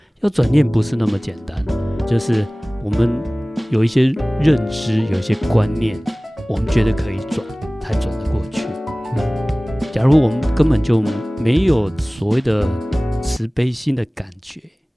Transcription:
0.42 A1 G#3 B3 C#4 E4, kick, closed hi-hat
0.75 shaker
1.06 snare, closed hi-hat
1.38 shaker
1.57 G#1, kick
1.67 F#1 G3 A#3 C#4 E4, kick, closed hi-hat
1.98 G3 A#3 C#4 G4, kick, shaker
2.32 snare, closed hi-hat
2.63 G1, closed hi-hat, shaker
2.92 B1 A3 C#4 D4, kick, closed hi-hat
2.96 E4
3.25 C#2, shaker
3.56 snare, closed hi-hat
3.88 shaker
4.16 A#1 G#3 C4 D4 G4
4.48 G#3 C4 D4 F4
4.69 A#1
4.81 G#4
4.99 A#4
5.12 C5, snare
5.31 G#4, snare
5.41 A1 G#3 B3 C#4 E4, kick, closed hi-hat, maracas
5.62 maracas
5.75 shaker, maracas
5.94 high conga, maracas
6.06 F#5, snare, closed hi-hat, maracas
6.24 E5, maracas
6.37 C#5, low conga, shaker, maracas
6.55 G#1 A4, kick, maracas
6.67 F#1 G3 A#3 C#4, kick, closed hi-hat, high conga, low conga, maracas
6.71 E4
6.87 high conga, maracas
6.99 kick, shaker, maracas
7.18 C#5, high conga, maracas
7.31 A#4, snare, closed hi-hat, maracas
7.49 F#4, high conga, maracas
7.61 G1 G4, low conga, shaker, maracas
7.81 F#4, maracas
7.91 B1 A3 C#4 D4 E4, kick, closed hi-hat, maracas
8.12 maracas
8.24 C#2, shaker, maracas
8.43 high conga, maracas
8.53 A3 C#4 D4 F4, snare, closed hi-hat, maracas
8.64 F#4
8.74 maracas
8.87 B5, low conga, shaker, maracas
9.04 A5, maracas
9.16 A#1 G#3 C4 D4 G4 F5, closed hi-hat, high conga, low conga, maracas
9.36 G5, high conga, maracas
9.49 kick, maracas, shaker
9.67 A#1 E5, high conga, maracas
9.80 D5, snare, closed hi-hat, maracas
9.99 E5, high conga, maracas
10.10 G#3 C4 D4 G#4, kick, closed hi-hat, low conga, maracas, shaker
10.30 maracas
10.41 A1 G#3 B3 C#4 E4, kick, closed hi-hat, maracas
10.62 maracas
10.74 shaker, maracas
10.93 high conga, maracas
11.03 G#3 B3 C#4 D#4, snare, closed hi-hat, maracas
11.14 E4
11.24 maracas
11.37 low conga, shaker, maracas
11.55 G#1, kick, maracas
11.68 E2, kick, closed hi-hat, high conga, low conga, maracas
11.86 high conga, maracas
11.99 kick, closed hi-hat, shaker, maracas
12.18 high conga, maracas
12.31 snare, closed hi-hat, maracas
12.50 high conga, maracas
12.60 E2 G#3 B3 C#4 E4, closed hi-hat, low conga, shaker, maracas
12.81 maracas
12.91 A1 G#3 B3 C#4 F#4, kick, closed hi-hat, maracas
13.12 maracas
13.24 B1, shaker, maracas

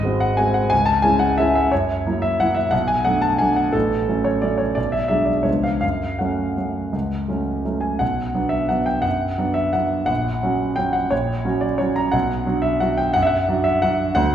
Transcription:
Already playing: G#1 D#5
0.03 G#3 C4 F#4
0.20 F#5
0.37 G#3 C4 F#4 G#5
0.54 F#5
0.70 C#2 G#5
0.86 A5
1.02 G#3 C#4 E4 G#5
1.19 F#5
1.38 G#3 C#4 E4 E5
1.55 E5
1.72 F#2 C#5
2.06 F#3 A#3 E4
2.22 E5
2.40 F#3 A#3 E4 F#5
2.54 E5
2.71 B1 F#5
2.88 G#5
3.05 F#3 A3 D4 F#5
3.22 A5
3.38 F#3 A3 D4 G#5
3.56 F#5
3.72 A1 A4
4.08 F#3 A3 C#4
4.24 C#5
4.42 F#3 A3 C#4 D5
4.58 C#5
4.75 B1 D5
4.92 E5
5.08 F#3 G#3 D4 E5
5.25 D5
5.43 C#2 F3 B3 D4 C#5
5.63 F5
5.81 F#2 F5
6.19 F#3 A3 C#4 F#5
6.57 F#3 A3 C#4
6.93 C#2
7.28 F#3 A3 C#4
7.65 F#3 A3 C#4
7.81 G#5
7.99 B1 F#5
8.35 F#3 B3 D4
8.49 E5
8.69 F#3 B3 D4 F#5
8.86 G5
9.02 F#2 F#5
9.38 F#3 B3 D4
9.54 E5
9.73 F#3 B3 D4 F#5
10.06 A#1 F#5
10.43 F#3 C#4 F#4
10.76 F#3 C#4 F#4 G5
10.93 F#5
11.11 A#1 C#5
11.45 F#3 C#4 F#4
11.61 D5
11.78 F#3 C#4 F#4 C#5
11.96 A#5
12.12 B1 F#5
12.46 F#3 D4 F#4
12.62 E5
12.80 F#3 D4 F#4 F#5
12.97 G5
13.13 F#2 F#5
13.22 E5
13.27 F#5
13.48 F#3 D4 F#4
13.64 E5
13.82 F#3 D4 F#4 F#5
14.15 D2 F#5

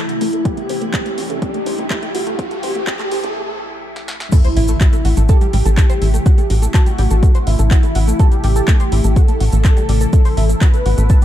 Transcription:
Already playing: C3 E3 A3 E4, riser
0.09 E3, closed hi-hat
0.21 A1 A3, open hi-hat
0.33 A4, closed hi-hat
0.45 C4 G4, kick, closed hi-hat
0.57 A3, closed hi-hat
0.69 A1 C5, open hi-hat
0.82 A3, closed hi-hat
0.94 A3, kick, clap, closed hi-hat
1.06 A3, closed hi-hat
1.18 A1 F#4, open hi-hat
1.30 A1 A3, closed hi-hat
1.42 C4 G4, kick, closed hi-hat
1.54 A3, closed hi-hat
1.66 A1 C5, open hi-hat
1.78 A1 A3, closed hi-hat
1.90 A3, kick, clap, closed hi-hat
2.03 A3, closed hi-hat
2.15 A1 F#4, open hi-hat
2.27 A3, closed hi-hat
2.39 C4 G4, kick, closed hi-hat
2.51 A3, closed hi-hat
2.63 A1 C5, open hi-hat
2.75 A3, closed hi-hat
2.87 C4 G4, kick, clap, closed hi-hat
2.99 A3, clap, closed hi-hat
3.11 A1 C5, open hi-hat
3.24 A1 A3, closed hi-hat
3.96 snare
4.08 snare
4.20 snare
4.32 C3 E3 A3 E4 A4, kick, closed hi-hat, crash, impact, shaker
4.45 C5 C6, closed hi-hat, shaker
4.57 A1 E4 E5, open hi-hat
4.68 A3 A4, closed hi-hat, shaker
4.81 F#4 F#5, kick, clap, closed hi-hat, shaker
4.93 A3 A4, closed hi-hat, shaker
5.05 A1 F#4 F#5, open hi-hat
5.17 A1 A3 A4, closed hi-hat, shaker
5.29 G4 A4 A5, kick, closed hi-hat, shaker
5.41 G3 G4, closed hi-hat, shaker
5.53 A1 G3 G4, open hi-hat
5.65 A1 A4 A5, closed hi-hat, shaker
5.78 A3 A4, kick, clap, closed hi-hat, shaker
5.90 C5 C6, closed hi-hat, shaker
6.02 A1 E4 E5, open hi-hat
6.14 A3 A4, closed hi-hat, shaker
6.26 F#4 F#5, kick, closed hi-hat, shaker
6.38 A3 A4, closed hi-hat, shaker
6.50 A1 F#4 F#5, open hi-hat
6.62 A3 A4, closed hi-hat, shaker
6.74 F#4 A4 A5, kick, clap, closed hi-hat, shaker
6.86 G3 G4, closed hi-hat, shaker
6.98 A1 G3 G4, open hi-hat
7.11 A1 A4 A5, closed hi-hat, shaker
7.23 A3 A4, kick, closed hi-hat, shaker
7.35 C5 C6, closed hi-hat, shaker
7.47 A1 E4 E5, open hi-hat
7.59 A1 A3 A4, closed hi-hat, shaker
7.71 F#4 F#5, kick, clap, closed hi-hat, shaker
7.83 A3 A4, closed hi-hat, shaker
7.95 A1 F#4 F#5, open hi-hat
8.07 A3 A4, closed hi-hat, shaker
8.19 G4 A4 A5, kick, closed hi-hat, shaker
8.32 G3 G4, closed hi-hat, shaker
8.44 A1 G3 G4, open hi-hat
8.56 A4 A5, closed hi-hat, shaker
8.68 A3 A4, kick, clap, closed hi-hat, shaker
8.80 C5 C6, closed hi-hat, shaker
8.92 A1 E4 E5, open hi-hat
9.04 A1 A3 A4, closed hi-hat, shaker
9.16 F#4 A4 F#5, kick, closed hi-hat, shaker
9.28 A3 A4, closed hi-hat, shaker
9.40 A1 F#4 F#5, open hi-hat
9.52 A1 A3 A4, closed hi-hat, shaker
9.65 A4 A5, kick, clap, closed hi-hat, shaker
9.77 G3 G4, closed hi-hat, shaker
9.89 A1 G3 G4, open hi-hat
10.01 A4 A5, closed hi-hat, shaker
10.13 A3 A4, kick, closed hi-hat, shaker
10.25 C5 C6, open hi-hat, shaker
10.37 A1 E4 E5, open hi-hat
10.49 A3 A4, closed hi-hat, shaker
10.61 F#4 B4 F#5, kick, clap, closed hi-hat, shaker
10.74 A3 A4, closed hi-hat, shaker
10.86 A1 F#4 F#5, open hi-hat
10.98 A1 A3 A4, closed hi-hat, shaker
11.10 A4 A5, kick, closed hi-hat, shaker

